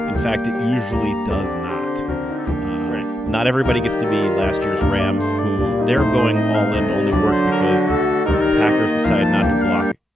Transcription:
Already playing: lute D#3 A#3 D#4 G4, cello D#3, trombone A#3, recorder G4, oboe F5
0.14 cello G3, lute G3, trombone A#3, recorder G4, oboe G5, frame drum
0.53 lute A#3 D4 G4
0.73 oboe A5
0.90 trombone A#3, lute A#3 D4 G4, recorder G4, oboe A#5, frame drum
1.29 lute D3, cello D3, trombone C4, recorder G4 A4, oboe D5, frame drum
1.69 trombone C4, lute C4 D4 G4, recorder G4, oboe C5
2.06 trombone C4, lute C4 D4 F#4, recorder F#4, oboe A#4, frame drum
2.28 recorder D#4 F4
2.37 oboe A4
2.46 lute G3, cello G3, trombone A#3, recorder D4, oboe G4, frame drum
2.86 lute A#3 D4 G4
3.26 lute A#3 D4 G4, frame drum
3.60 lute D#3 A#3 D#4 G4, oboe A#4
3.65 cello D#3, trombone G3, recorder D#4, frame drum
3.84 oboe G4
4.03 recorder F#4, oboe A4
4.08 recorder F4
4.23 oboe F4
4.41 recorder D#4, oboe G4, frame drum
4.61 oboe A4
4.77 lute G2 A#3 D4 G4, trombone A#3, recorder D4, oboe A#4
4.81 cello G2, frame drum
5.00 oboe D5
5.18 trombone A3, oboe C5
5.39 oboe D5
5.57 lute A#2, cello A#2, trombone G3, recorder D4, frame drum
5.78 recorder D#4 F4
5.92 lute A2 A3 C4 D#4, trombone A3
5.97 cello A2, oboe C5, frame drum
6.17 oboe C5
6.35 trombone C4, oboe D#5
6.55 oboe F5
6.70 cello C3, lute C3 A3 C4 D#4, trombone A3, oboe D#5, frame drum
6.94 trombone G3
7.09 cello D3, lute D3 A3 D4 F#4, recorder D4, oboe D5, frame drum
7.13 trombone F#3
7.32 oboe C5
7.49 recorder F#4, oboe A#4
7.69 oboe G4
7.85 lute A3 D4 F#4, trombone A3, oboe A4
7.89 frame drum
8.25 lute D#3 D#4 G4, cello D#3, trombone G3, recorder D#4, oboe A#4, frame drum
8.34 oboe A4
8.40 oboe A#4
8.63 trombone C4, lute D#4 G4, oboe D#5
8.86 trombone A#3
9.04 cello F3, lute F3, oboe F5, frame drum
9.22 oboe A5
9.39 lute A#3 D4 G4, recorder D4, oboe G5
9.43 lute G3, cello G3, frame drum
9.61 oboe F5
9.81 trombone A#3, oboe G5

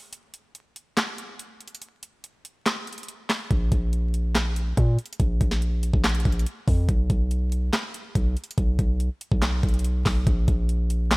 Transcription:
0.13 closed hi-hat
0.34 closed hi-hat
0.55 closed hi-hat
0.76 closed hi-hat
0.97 snare, clap, closed hi-hat
1.18 closed hi-hat
1.39 closed hi-hat
1.60 closed hi-hat
1.68 closed hi-hat
1.75 closed hi-hat
1.82 closed hi-hat
2.03 closed hi-hat
2.24 closed hi-hat
2.45 closed hi-hat
2.66 snare, clap, closed hi-hat
2.87 closed hi-hat
2.93 closed hi-hat
2.98 closed hi-hat
3.03 closed hi-hat
3.08 closed hi-hat
3.29 snare, clap, open hi-hat
3.51 808-style bass A#1, kick, closed hi-hat
3.72 808-style bass A#1, kick, closed hi-hat
3.93 closed hi-hat
4.14 closed hi-hat
4.35 snare, clap, closed hi-hat
4.56 closed hi-hat
4.77 808-style bass A#2, kick, closed hi-hat
4.99 closed hi-hat
5.06 closed hi-hat
5.13 closed hi-hat
5.20 808-style bass A#1, kick, closed hi-hat
5.41 808-style bass A#1, kick, closed hi-hat
5.51 snare
5.62 closed hi-hat
5.83 closed hi-hat
5.94 808-style bass A#1, kick
6.04 snare, clap, closed hi-hat
6.09 closed hi-hat
6.15 closed hi-hat
6.20 closed hi-hat
6.25 808-style bass A#1, kick, closed hi-hat
6.32 closed hi-hat
6.39 closed hi-hat
6.46 closed hi-hat
6.68 808-style bass F2, kick, open hi-hat
6.89 808-style bass B1, kick, closed hi-hat
7.10 808-style bass B1, kick, closed hi-hat
7.31 closed hi-hat
7.52 closed hi-hat
7.73 snare, clap, closed hi-hat
7.94 closed hi-hat
8.15 808-style bass B1, kick, closed hi-hat
8.37 closed hi-hat
8.44 closed hi-hat
8.51 closed hi-hat
8.58 808-style bass B1, kick, closed hi-hat
8.79 808-style bass B1, kick, closed hi-hat
9.00 closed hi-hat
9.21 closed hi-hat
9.32 808-style bass B1, kick
9.42 snare, clap, closed hi-hat
9.63 808-style bass B1, kick, closed hi-hat
9.69 closed hi-hat
9.74 closed hi-hat
9.79 closed hi-hat
9.84 closed hi-hat
10.06 808-style bass B1, kick, snare, clap, open hi-hat
10.27 808-style bass A#1, kick, closed hi-hat
10.48 808-style bass A#1, kick, closed hi-hat
10.69 closed hi-hat
10.90 closed hi-hat
11.11 snare, clap, closed hi-hat

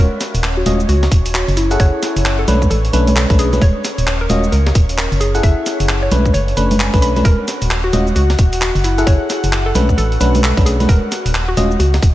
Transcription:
Already playing: analog synth pad C#4 C#5, synth pluck A#4
0.21 snare, closed hi-hat, shaker
0.34 fm bass D#1, closed hi-hat, shaker
0.43 clap, shaker
0.57 synth pluck F#4
0.66 fm bass D#1, fm electric piano C#4 F4 F#4 D#5, closed hi-hat, high conga, shaker
0.80 shaker
0.89 fm bass C#2, synth pluck F#4, closed hi-hat, shaker
1.03 snare, closed hi-hat
1.12 fm bass D#1, kick, closed hi-hat, shaker
1.26 closed hi-hat, shaker
1.34 synth pluck F#4, clap, shaker
1.48 fm bass F#1, closed hi-hat
1.57 synth pluck E4, closed hi-hat, shaker
1.71 fm electric piano E4 G#4 A4 F#5, closed hi-hat, shaker
1.80 fm bass F#1, synth pluck C#5, kick, closed hi-hat, shaker
2.03 snare, closed hi-hat, shaker
2.16 fm bass F#1, closed hi-hat, shaker
2.25 clap, shaker
2.39 synth pluck A4
2.48 fm bass B1, fm electric piano A3 C#4 D4 B4, closed hi-hat, high conga, shaker
2.62 kick, shaker
2.70 fm bass A1, synth pluck A4, closed hi-hat, shaker
2.85 closed hi-hat
2.93 fm bass B1, fm electric piano A3 C#4 D4 B4, closed hi-hat, shaker
3.07 closed hi-hat, high conga, shaker
3.16 synth pluck A4, clap, shaker
3.30 fm bass B1, fm electric piano A3 C#4 D4 B4, kick, closed hi-hat
3.39 synth pluck G#4, closed hi-hat, shaker
3.53 fm electric piano A3 C#4 D4 B4, closed hi-hat, high conga, shaker
3.62 fm bass D#1, synth pluck C#5, kick, closed hi-hat, shaker
3.85 snare, closed hi-hat, shaker
3.98 fm bass D#1, closed hi-hat, shaker
4.07 clap, shaker
4.21 synth pluck A#4
4.30 fm bass D#1, fm electric piano C#4 F4 F#4 D#5, closed hi-hat, high conga, shaker
4.44 shaker
4.52 fm bass C#2, synth pluck A#4, closed hi-hat, shaker
4.67 snare, closed hi-hat
4.75 fm bass D#1, kick, closed hi-hat, shaker
4.89 closed hi-hat, shaker
4.98 synth pluck A#4, clap, shaker
5.12 fm bass F#1, closed hi-hat
5.21 synth pluck G#4, closed hi-hat, shaker
5.35 fm electric piano E4 G#4 A4 F#5, closed hi-hat, shaker
5.43 fm bass F#1, synth pluck E5, kick, closed hi-hat, shaker
5.66 snare, closed hi-hat, shaker
5.80 fm bass F#1, closed hi-hat, shaker
5.89 clap, shaker
6.03 synth pluck C#5
6.11 fm bass B1, fm electric piano A3 C#4 D4 B4, closed hi-hat, high conga, shaker
6.26 kick, shaker
6.34 fm bass F#1, synth pluck C#5, closed hi-hat, shaker
6.48 closed hi-hat
6.57 fm bass F#1, fm electric piano A3 C#4 D4 B4, closed hi-hat, shaker
6.71 closed hi-hat, high conga, shaker
6.79 synth pluck G#5, clap, shaker
6.94 fm bass B1, fm electric piano A3 C#4 D4 B4, kick, closed hi-hat
7.02 synth pluck B5, closed hi-hat, shaker
7.16 fm electric piano A3 C#4 D4 B4, closed hi-hat, high conga, shaker
7.25 fm bass D#1, analog synth pad F#4 F#5, synth pluck A#4, kick, closed hi-hat, shaker
7.48 snare, closed hi-hat, shaker
7.62 fm bass D#1, closed hi-hat, shaker
7.71 clap, shaker
7.84 synth pluck F#4
7.93 fm bass D#1, fm electric piano C#4 F4 F#4 D#5, closed hi-hat, high conga, shaker
8.07 shaker
8.16 fm bass C#2, synth pluck F#4, closed hi-hat, shaker
8.30 snare, closed hi-hat
8.39 fm bass D#1, kick, closed hi-hat, shaker
8.53 closed hi-hat, shaker
8.61 synth pluck F#4, clap, shaker
8.75 fm bass F#1, closed hi-hat
8.84 synth pluck E4, closed hi-hat, shaker
8.98 fm electric piano E4 G#4 A4 F#5, closed hi-hat, shaker
9.07 fm bass F#1, synth pluck C#5, kick, closed hi-hat, shaker
9.30 snare, closed hi-hat, shaker
9.44 fm bass F#1, closed hi-hat, shaker
9.53 clap, shaker
9.66 synth pluck A4
9.75 fm bass B1, fm electric piano A3 C#4 D4 B4, closed hi-hat, high conga, shaker
9.89 kick, shaker
9.98 fm bass A1, synth pluck A4, closed hi-hat, shaker
10.12 closed hi-hat
10.20 fm bass B1, fm electric piano A3 C#4 D4 B4, closed hi-hat, shaker
10.35 closed hi-hat, high conga, shaker
10.43 synth pluck A4, clap, shaker
10.57 fm bass B1, fm electric piano A3 C#4 D4 B4, kick, closed hi-hat
10.66 synth pluck G#4, closed hi-hat, shaker
10.80 fm electric piano A3 C#4 D4 B4, closed hi-hat, high conga, shaker
10.89 fm bass D#1, synth pluck A#4, kick, closed hi-hat, shaker
11.12 snare, closed hi-hat, shaker
11.25 fm bass D#1, closed hi-hat, shaker
11.35 clap, shaker
11.48 synth pluck F#4
11.57 fm bass D#1, fm electric piano C#4 F4 F#4 D#5, closed hi-hat, high conga, shaker
11.71 shaker
11.80 fm bass C#2, synth pluck F#4, closed hi-hat, shaker
11.94 snare, closed hi-hat
12.02 fm bass D#1, kick, closed hi-hat, shaker

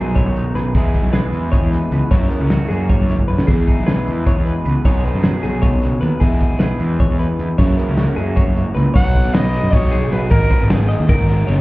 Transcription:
Already playing: fingered electric bass B1, clean electric guitar B2 F#3 G#3 D#4 G#4, overdriven electric guitar B2 D#3 F#3 B3 D#4
0.15 clean electric guitar E4 C#5, kick, closed hi-hat
0.25 fingered electric bass B1, clean electric guitar F#4
0.36 clean electric guitar D#4, closed hi-hat
0.54 fingered electric bass B1, clean electric guitar F#2 G#4 B4, snare, closed hi-hat
0.74 fingered electric bass E2, clean electric guitar E2 E3 G#3 D#4 G#4, overdriven electric guitar E3 G#3 B3 E4, kick, closed hi-hat
0.94 kick, snare, closed hi-hat
1.03 fingered electric bass B1
1.13 clean electric guitar G#4 B4, snare, closed hi-hat
1.32 fingered electric bass E2, clean electric guitar E3 G#3, closed hi-hat
1.52 clean electric guitar G#4 C#5, kick, snare, closed hi-hat
1.61 fingered electric bass E2
1.71 clean electric guitar B4, snare, closed hi-hat
1.91 fingered electric bass C#2, clean electric guitar B2 B4, closed hi-hat
2.11 clean electric guitar F#2 C#5, overdriven electric guitar F#2 C#3 E3 A#3 E4, fingered electric bass F#2, kick, closed hi-hat
2.30 clean electric guitar B3 A#4, closed hi-hat
2.40 fingered electric bass C#2, clean electric guitar C#4
2.50 clean electric guitar F#4, snare, closed hi-hat
2.69 fingered electric bass F#2, clean electric guitar F#3 G#3 G#4, closed hi-hat
2.80 clean electric guitar A#3
2.89 clean electric guitar A#2 C#5, kick, closed hi-hat
3.00 fingered electric bass F#2
3.09 clean electric guitar G#2, snare, closed hi-hat
3.19 kick
3.28 clean electric guitar F#2 B4, fingered electric bass F#2
3.38 snare
3.47 clean electric guitar E2 G#4, fingered electric bass E2, overdriven electric guitar E3 G#3 B3, kick, closed hi-hat
3.51 overdriven electric guitar E4
3.67 clean electric guitar D#4, kick, closed hi-hat
3.79 fingered electric bass B1
3.86 clean electric guitar G#4 B4, snare, closed hi-hat
4.05 fingered electric bass E2, clean electric guitar E3 G#3, closed hi-hat
4.25 clean electric guitar G#4 C#5, kick, snare, closed hi-hat
4.37 fingered electric bass E2
4.45 clean electric guitar B4, closed hi-hat
4.64 fingered electric bass C#2, clean electric guitar B2 B4, closed hi-hat
4.85 fingered electric bass B1, clean electric guitar B2 F#3 G#3 D#4 G#4 C#5, overdriven electric guitar B2 D#3 F#3 B3 D#4, kick, closed hi-hat
5.04 clean electric guitar D#4 B4, closed hi-hat
5.14 fingered electric bass F#2
5.23 clean electric guitar G#4, snare, closed hi-hat
5.42 fingered electric bass B1, clean electric guitar F#3 G#3 G#4, snare, closed hi-hat
5.62 clean electric guitar B2 C#5, kick, snare, closed hi-hat
5.72 fingered electric bass B1
5.82 clean electric guitar C#3, snare, closed hi-hat
6.01 fingered electric bass D#2, clean electric guitar D#3 B4, closed hi-hat
6.20 fingered electric bass E2, clean electric guitar E2 G#4, overdriven electric guitar E3 G#3 B3 E4, kick, closed hi-hat
6.40 kick, closed hi-hat
6.50 fingered electric bass B1
6.59 clean electric guitar G#4 B4, snare, closed hi-hat
6.80 fingered electric bass E2, clean electric guitar E3 G#3, closed hi-hat
7.00 clean electric guitar C#5, kick, closed hi-hat
7.10 fingered electric bass E2
7.19 clean electric guitar B4, closed hi-hat
7.39 fingered electric bass E2, clean electric guitar E2, closed hi-hat
7.58 overdriven electric guitar F#2 C#3 E3 A#3 E4, clean electric guitar F#2 C#5, fingered electric bass F#2, kick, closed hi-hat
7.77 clean electric guitar B3 A#4, closed hi-hat
7.88 fingered electric bass C#2, clean electric guitar C#4
7.97 clean electric guitar F#4, snare, closed hi-hat
8.16 fingered electric bass F#2, clean electric guitar F#3 G#3 G#4, closed hi-hat
8.26 clean electric guitar A#3
8.36 clean electric guitar F#2 C#5, kick, closed hi-hat
8.47 fingered electric bass F#2
8.55 clean electric guitar G#2, closed hi-hat
8.75 fingered electric bass C#2, clean electric guitar A#2 B4, closed hi-hat
8.94 fingered electric bass B1, overdriven electric guitar B2 F#3 B3 D#4, clean electric guitar C#5, trumpet F#5, kick, crash
9.15 overdriven electric guitar F#3 B3 D#4, kick, ride
9.24 fingered electric bass B1
9.34 overdriven electric guitar B2 F#3 B3 D#4, clean electric guitar B4, trumpet D#5, snare, ride
9.54 snare, ride
9.63 fingered electric bass F#2
9.71 fingered electric bass A#1, overdriven electric guitar B2 F#3 B3 D#4, trumpet C#5, clean electric guitar D#5, kick, snare, ride
9.83 fingered electric bass B1
9.91 overdriven electric guitar F#3 B3 D#4, clean electric guitar G#4, snare, ride
10.12 fingered electric bass B1, overdriven electric guitar B2 F#3 B3 D#4, trumpet B4, ride
10.30 fingered electric bass G#1, overdriven electric guitar G#2 D#3 G#3 B3 D#4, clean electric guitar A#4, trumpet A#4, kick, ride
10.50 overdriven electric guitar G#3 B3 D#4, clean electric guitar B4, kick, snare, ride
10.61 fingered electric bass G#1
10.70 overdriven electric guitar D#3 G#3 B3 D#4, trumpet G#4, snare, ride
10.89 clean electric guitar D#5, snare, ride
11.00 fingered electric bass D#2
11.08 fingered electric bass F#1, overdriven electric guitar G#2 D#3 G#3 B3 D#4, clean electric guitar A#4, kick, ride
11.19 fingered electric bass G#1
11.29 overdriven electric guitar G#3 B3 D#4, snare, ride
11.47 fingered electric bass F#1, overdriven electric guitar D#3 G#3 B3 D#4, clean electric guitar C#5, ride

